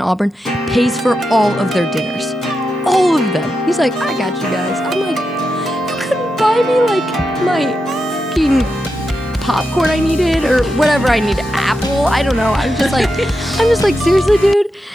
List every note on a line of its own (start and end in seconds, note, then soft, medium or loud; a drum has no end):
0.45 0.71 C3 medium
0.45 0.71 D#3 medium
0.45 0.71 A#3 medium
0.45 0.69 C4 medium
0.45 0.69 G4 medium
0.70 0.94 A#3 medium
0.70 0.94 C4 medium
0.70 0.94 G4 medium
0.94 1.20 D#3 medium
0.94 1.20 A#3 medium
0.94 1.20 C4 medium
0.94 1.19 G4 medium
0.99 1.22 G5 medium
1.20 2.42 C3 medium
1.20 2.43 D#3 medium
1.20 1.42 A#3 soft
1.20 1.43 C4 soft
1.20 1.43 G4 medium
1.20 1.72 F5 medium
1.43 1.69 C3 medium
1.43 1.69 D#3 medium
1.43 1.68 A#3 medium
1.43 1.67 C4 medium
1.43 1.66 G4 medium
1.67 1.93 A#3 soft
1.67 1.93 C4 soft
1.67 1.93 G4 soft
1.67 1.96 D#5 medium
1.93 2.19 D#3 medium
1.93 2.18 A#3 medium
1.93 2.17 C4 medium
1.93 2.16 G4 medium
1.93 2.43 D#5 loud
2.18 2.41 A#3 soft
2.18 2.41 C4 soft
2.18 2.41 G4 soft
2.41 2.68 C3 medium
2.41 2.68 D#3 medium
2.41 2.68 A#3 medium
2.41 2.67 C4 medium
2.41 2.66 G4 medium
2.41 2.92 C5 medium
2.68 2.91 A#3 soft
2.68 2.92 C4 soft
2.68 2.93 G4 medium
2.92 3.17 D#3 medium
2.92 3.17 A#3 medium
2.92 3.16 C4 medium
2.92 3.16 G4 medium
2.92 3.17 C5 medium
3.17 4.41 C3 medium
3.17 4.41 D#3 medium
3.17 3.42 A#3 soft
3.17 3.42 C4 soft
3.17 3.42 G4 medium
3.17 4.13 A#4 medium
3.42 3.67 C3 medium
3.42 3.68 D#3 medium
3.42 3.68 A#3 medium
3.42 3.67 C4 medium
3.42 3.66 G4 medium
3.68 3.91 A#3 soft
3.68 3.91 C4 soft
3.68 3.92 G4 medium
3.91 4.16 D#3 medium
3.91 4.17 A#3 medium
3.91 4.15 C4 medium
3.91 4.14 G4 medium
3.96 4.06 D#5 medium
4.07 4.17 C5 medium
4.16 4.41 A#3 soft
4.16 4.40 C4 medium
4.16 4.41 G4 medium
4.20 4.35 A#4 medium
4.33 4.47 G4 medium
4.40 4.65 F2 medium
4.40 4.66 C3 medium
4.40 4.66 D#3 medium
4.40 4.66 A3 medium
4.40 4.65 D#4 loud
4.40 4.64 F4 medium
4.45 4.70 D#5 medium
4.65 4.89 D#3 medium
4.65 4.89 A3 medium
4.65 4.91 D#4 medium
4.65 4.90 F4 medium
4.65 4.92 F5 medium
4.90 5.14 D#3 medium
4.90 5.14 A3 medium
4.90 5.14 D#4 medium
4.90 5.12 F4 medium
4.90 5.16 D#5 loud
5.13 5.38 D#3 soft
5.13 5.38 A3 soft
5.13 5.38 D#4 soft
5.13 5.38 F4 soft
5.13 5.62 D5 loud
5.18 6.37 F2 medium
5.18 6.38 C3 medium
5.38 5.64 F2 medium
5.38 5.64 C3 medium
5.38 5.64 D#3 medium
5.38 5.63 A3 medium
5.38 5.62 D#4 medium
5.38 5.61 F4 medium
5.63 5.86 D#3 soft
5.63 5.87 A3 soft
5.63 5.88 D#4 soft
5.63 5.88 F4 medium
5.63 5.87 C5 medium
5.87 6.13 D#3 medium
5.87 6.12 A3 medium
5.87 6.11 D#4 medium
5.87 6.11 F4 medium
5.87 6.38 C5 medium
6.12 6.37 D#3 soft
6.12 6.37 A3 soft
6.12 6.37 D#4 soft
6.12 6.37 F4 medium
6.37 6.63 F2 medium
6.37 6.63 C3 medium
6.37 6.63 D#3 medium
6.37 6.63 A3 medium
6.37 6.63 D#4 medium
6.37 6.62 F4 medium
6.37 6.86 A4 medium
6.63 6.86 D#3 soft
6.63 6.87 A3 soft
6.63 6.87 D#4 soft
6.63 6.87 F4 medium
6.87 7.12 D#3 medium
6.87 7.12 A3 medium
6.87 7.12 D#4 medium
6.87 7.11 F4 medium
6.87 7.11 A4 medium
7.12 8.36 F2 medium
7.12 8.35 C3 medium
7.12 7.34 D#3 soft
7.12 7.34 A3 soft
7.12 7.35 D#4 soft
7.12 7.35 F4 medium
7.12 8.08 G4 medium
7.35 7.61 F2 medium
7.35 7.61 C3 medium
7.35 7.61 D#3 medium
7.35 7.61 A3 medium
7.35 7.61 D#4 medium
7.35 7.60 F4 medium
7.61 7.84 D#3 soft
7.61 7.85 A3 soft
7.61 7.85 D#4 soft
7.61 7.86 F4 medium
7.85 8.11 D#3 medium
7.85 8.11 A3 medium
7.85 8.10 D#4 medium
7.85 8.10 F4 medium
7.85 8.35 D#5 loud
8.11 8.34 D#3 soft
8.11 8.35 A3 soft
8.11 8.36 D#4 medium
8.11 8.36 F4 medium
8.35 8.59 C2 medium
8.35 8.60 C3 medium
8.35 8.60 D#3 medium
8.35 8.60 A#3 medium
8.35 8.60 C4 medium
8.35 8.60 G4 medium
8.35 8.65 D#5 medium
8.35 kick loud
8.35 open hi-hat medium
8.60 8.84 C2 medium
8.60 8.84 A#3 medium
8.60 8.84 C4 medium
8.60 8.85 G4 medium
8.60 8.86 C5 medium
8.60 kick medium
8.60 open hi-hat soft
8.84 9.09 C2 medium
8.84 9.09 D#3 medium
8.84 9.10 A#3 medium
8.84 9.08 C4 medium
8.84 9.08 G4 medium
8.84 9.08 G5 loud
8.84 snare loud
8.84 open hi-hat medium
9.08 9.33 C2 medium
9.08 10.32 C3 medium
9.08 10.32 D#3 medium
9.08 9.33 A#3 soft
9.08 9.33 C4 soft
9.08 9.33 G4 soft
9.08 9.60 F5 medium
9.08 kick medium
9.08 open hi-hat soft
9.33 9.58 C2 medium
9.33 9.59 C3 medium
9.33 9.59 D#3 medium
9.33 9.59 A#3 medium
9.33 9.58 C4 medium
9.33 9.58 G4 medium
9.33 kick loud
9.33 open hi-hat medium
9.57 9.82 C2 medium
9.57 9.82 A#3 soft
9.57 9.83 C4 soft
9.57 9.84 G4 medium
9.57 9.79 D#5 medium
9.57 open hi-hat soft
9.80 10.31 C2 medium
9.80 10.08 D#3 medium
9.80 10.07 A#3 soft
9.80 10.27 D#5 medium
9.84 10.06 C4 medium
9.84 10.06 G4 medium
9.84 snare loud
9.84 open hi-hat medium
10.07 10.31 A#3 soft
10.07 10.31 C4 medium
10.07 10.32 G4 soft
10.07 open hi-hat soft
10.32 10.57 C2 medium
10.32 10.57 C3 medium
10.32 10.57 D#3 medium
10.32 10.57 A#3 medium
10.32 10.57 C4 medium
10.32 10.56 G4 medium
10.32 kick loud
10.32 open hi-hat medium
10.57 10.81 C2 medium
10.57 10.82 A#3 medium
10.57 10.83 C4 medium
10.57 10.82 G4 medium
10.57 kick medium
10.57 open hi-hat soft
10.82 11.29 C2 medium
10.82 11.07 D#3 medium
10.82 11.07 A#3 medium
10.82 11.07 C4 medium
10.82 11.05 G4 medium
10.82 11.06 A#5 medium
10.82 snare loud
10.82 open hi-hat medium
11.06 12.28 C3 medium
11.06 12.29 D#3 medium
11.06 11.31 A#3 soft
11.06 11.31 C4 soft
11.06 11.31 G4 medium
11.06 11.57 A5 medium
11.06 kick medium
11.06 open hi-hat soft
11.32 11.55 C2 medium
11.32 11.56 C3 medium
11.32 11.56 D#3 medium
11.32 11.57 A#3 medium
11.32 11.56 C4 medium
11.32 11.56 G4 medium
11.32 kick medium
11.32 open hi-hat medium
11.55 11.79 C2 medium
11.55 11.80 A#3 soft
11.55 11.80 C4 soft
11.55 11.82 G4 medium
11.55 11.64 G5 medium
11.55 open hi-hat soft
11.80 12.03 C2 loud
11.80 12.05 D#3 medium
11.80 12.06 A#3 medium
11.80 12.06 C4 medium
11.80 12.05 G4 medium
11.80 12.27 G5 medium
11.80 snare loud
11.80 open hi-hat medium
12.04 12.28 C2 medium
12.04 12.31 C4 soft
12.04 12.31 G4 medium
12.04 open hi-hat soft
12.09 12.32 A#3 soft
12.30 12.55 F2 medium
12.30 12.55 C3 medium
12.30 12.56 D#3 medium
12.30 12.55 A3 medium
12.30 12.55 D#4 medium
12.30 12.54 F4 medium
12.30 kick medium
12.30 open hi-hat medium
12.55 12.78 F1 medium
12.55 12.79 D#3 medium
12.55 12.80 A3 medium
12.55 12.80 D#4 medium
12.55 12.80 F4 medium
12.55 kick medium
12.55 open hi-hat soft
12.78 13.03 F1 medium
12.78 13.05 D#3 medium
12.78 13.05 A3 medium
12.78 13.05 D#4 medium
12.78 13.04 F4 medium
12.78 13.03 G5 loud
12.78 snare loud
12.78 open hi-hat medium
13.04 13.28 F1 medium
13.04 14.27 F2 medium
13.04 14.27 C3 medium
13.04 13.29 D#3 soft
13.04 13.29 A3 soft
13.04 13.30 D#4 soft
13.04 13.29 F4 soft
13.04 13.55 F5 medium
13.04 kick medium
13.04 open hi-hat soft
13.29 13.51 F1 loud
13.29 13.54 F2 medium
13.29 13.54 C3 medium
13.29 13.54 D#3 medium
13.29 13.54 A3 medium
13.29 13.53 D#4 medium
13.29 13.53 F4 medium
13.29 kick loud
13.29 open hi-hat medium
13.52 13.76 F1 medium
13.52 13.77 D#3 soft
13.52 13.78 A3 soft
13.52 13.78 D#4 soft
13.52 13.79 F4 medium
13.52 14.00 D#5 medium
13.52 open hi-hat soft
13.77 14.25 F1 medium
13.77 14.03 D#3 medium
13.77 14.03 A3 medium
13.77 14.02 D#4 medium
13.77 14.01 F4 medium
13.77 snare loud
13.77 open hi-hat medium
14.00 14.28 D#3 soft
14.00 14.28 A3 soft
14.00 14.28 D#4 soft
14.00 14.27 F4 medium
14.00 14.54 D5 medium
14.00 open hi-hat soft
14.28 14.51 A#1 medium
14.28 14.53 A#2 medium
14.28 14.54 D3 medium
14.28 14.53 F3 medium
14.28 14.53 A3 medium
14.28 14.53 D4 medium
14.28 14.52 F4 medium
14.28 kick loud
14.28 open hi-hat medium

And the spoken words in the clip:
Auburn, pays for all of their dinners, all of them. He's like, I got you guys. I'm like, you couldn't buy me like my freaking popcorn I needed or whatever I need, apple. I don't know. I'm just like, I'm just like, seriously, dude.